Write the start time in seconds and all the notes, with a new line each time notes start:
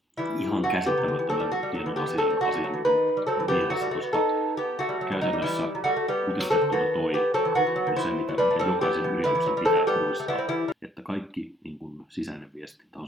0.17 E3 G3 E4
0.64 A3 F#4
0.86 D3 B3 G4
0.98 C3
1.08 D3
1.19 E3
1.29 F#3 C4 A4
1.40 G3
1.52 A3 F#4
1.63 G3
1.75 F#3
1.86 E3
1.96 D3 B3 G4
2.08 E3
2.18 F#3 C4 A4
2.30 G3
2.41 A3 F#4
2.53 G3
2.64 F#3
2.74 E3
2.85 D#3 D#4 B4
3.17 G3
3.26 F#3 C4 A4
3.40 E3
3.48 D#3 B3 G4
3.61 E3
3.70 F#3 A3 F#4
3.81 G3
3.91 A3
4.03 B3
4.13 D#4 A4
4.57 B3 G4
4.79 A3 F#4
4.89 G3
5.01 F#3
5.12 E3
5.21 F#3 D#4
5.33 G3
5.42 E3 G3 E4
5.75 F#3
5.84 G3 A3 F#4
5.96 A3
6.08 G3 B3 G4
6.39 F#3
6.50 E3 C4 A4
6.61 D3
6.72 D#3 B3 F#4
7.14 B3 G4
7.34 F#3 C4 A4
7.45 E3
7.55 D#3 B3 F#4
7.67 E3
7.76 F#3
7.87 D#3
7.96 E3 E4 C5
8.29 F#3
8.38 G3 D4 B4
8.51 A3
8.59 G3 C4 A4
8.81 F#3 B3 G4
9.04 E3
9.24 D3 E4 B4
9.35 E3
9.46 F#3
9.57 G3
9.65 E3 C4 A4
9.76 F#3
9.87 G3 B3 G4
10.20 A3
10.28 G3 B3 E4
10.38 C4
10.49 E3 G3 E4
10.68 G3